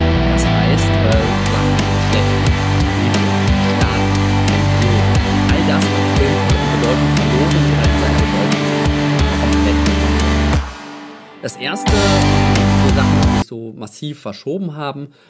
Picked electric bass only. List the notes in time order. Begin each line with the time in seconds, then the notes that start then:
Already playing: E1
0.13 B1
0.46 A1
0.79 G1
1.13 G1
2.47 G1
2.80 G2
3.82 G1
5.16 G1
5.49 G2
6.50 D2
7.85 D2
8.19 D3
9.19 D2
11.88 G1
13.23 G1